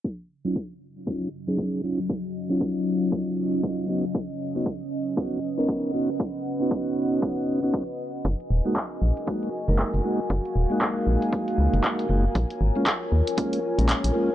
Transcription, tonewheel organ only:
X:1
M:4/4
L:1/16
Q:"Swing 16ths" 1/4=117
K:Ebm
V:1 name="Tonewheel organ"
z3 [G,DEF] z4 [G,DEF]2 z [G,DEA]3 [G,DEF] z | z3 [G,DEF]8- [G,DEF]3 [CDEG] z | z3 [CDEG] z4 [CDEG]2 z [CDEB]3 [CDEG] z | z3 [CDEG]8 [CDEG]2 z3 |
z3 [A,B,EG] z4 [A,B,EG]2 z [A,B,EB]3 [A,B,EG] z | z3 [A,B,EG]8- [A,B,EG]3 [A,B,EG] z | z3 [A,B,DF] z4 [A,B,DF]2 z [A,B,DB]3 [A,B,DF] z |]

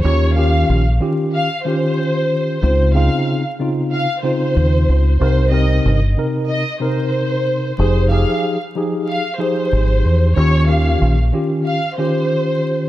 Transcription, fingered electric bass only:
X:1
M:4/4
L:1/16
Q:"Swing 16ths" 1/4=93
K:Ebmix
V:1 name="Fingered electric bass" clef=bass
E,,4 B,,,2 z8 z2 | D,,3 z8 z E,,2 D,,2 | C,,4 G,,,2 z8 z2 | F,,,3 z8 z A,,,2 =E,,2 |
E,,4 B,,,2 z8 z2 |]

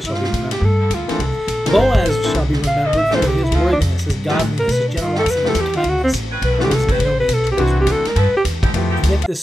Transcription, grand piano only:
X:1
M:4/4
L:1/8
Q:"Swing" 1/4=207
K:Gmix
V:1 name="Grand piano"
z6 z [E,_B,CDA] | z3 [E,_B,CDA] z3 [E,B,CDE] | z4 z [E,_B,CDA] z2 | z4 z [F,A,B,EG] z2 |
z4 z [F,A,B,EG] z2 | z4 z [E,B,CD^F] z2 | z4 [E,B,CD^F]3 z | z4 [F,A,B,EG]3 z |]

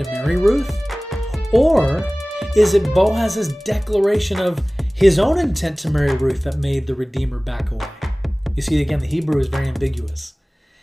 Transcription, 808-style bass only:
X:1
M:4/4
L:1/8
Q:1/4=139
K:Aphr
V:1 name="808-style bass" clef=bass
z G,,,2 G,,, z G,,, G,,, G,,, | D,, D,, z D,,2 D,,2 z | z A,,, z E,, z A,,, A,,, A,,, | D,, D,, z D,,2 D,,3 |
z G,,,2 G,,, z G,,, G,,, G,,, | D,, D,, z D,,2 D,,2 z |]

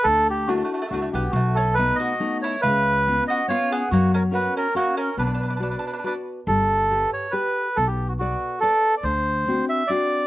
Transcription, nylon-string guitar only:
X:1
M:3/4
L:1/8
Q:"Swing" 1/4=140
K:Bm
V:1 name="Nylon-string guitar"
D,2 [DEF]2 [DEF]2 | B,,2 [A,B,^D]2 [A,B,D]2 | C,2 [B,C^E]2 [B,CE]2 | F,2 [CF^A]2 [CFA]2 |
B,2 [FBd]2 [FBd]2 | G,2 [GAB]2 [GAB]2 | B,2 [ABd]2 [ABd]2 | D,2 [=CDF]2 [CDF]2 |]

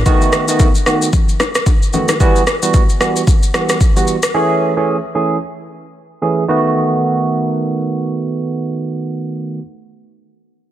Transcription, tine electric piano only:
X:1
M:4/4
L:1/16
Q:"Swing 16ths" 1/4=112
K:Bmix
V:1 name="Tine electric piano"
[D,A,B,F]3 [D,A,B,F] z2 [D,A,B,F]2 z6 [D,A,B,F]2 | [E,=G,B,F]2 z [E,G,B,F] z2 [E,G,B,F]2 z2 [E,G,B,F]2 z [E,G,B,F] z2 | [E,A,CG]3 [E,A,CG] z2 [E,A,CG]2 z6 [E,A,CG]2 | [D,A,B,F]16- |
[D,A,B,F]16 |]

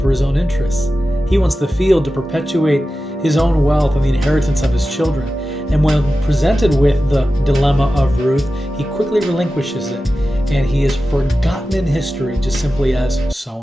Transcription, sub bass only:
X:1
M:4/4
L:1/16
Q:"Swing 16ths" 1/4=72
K:Gm
V:1 name="Sub bass" clef=bass
F,,,6 B,,, z8 z | G,,,6 B,,, z4 G,,,4- G,,, | G,,,6 B,,, z8 z | F,,,6 B,,, z4 F,,,4- F,,, |]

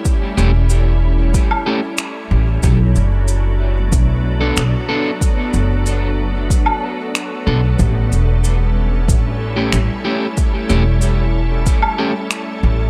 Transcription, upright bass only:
X:1
M:4/4
L:1/8
Q:1/4=93
K:Amix
V:1 name="Upright bass" clef=bass
z E,,,3 z3 A,,, | B,,, F,,,3 B,,,2 B,,, z | z F,,,3 z3 B,,, | A,,, E,,,3 A,,,2 A,,, z |
z E,,,3 z3 A,,, |]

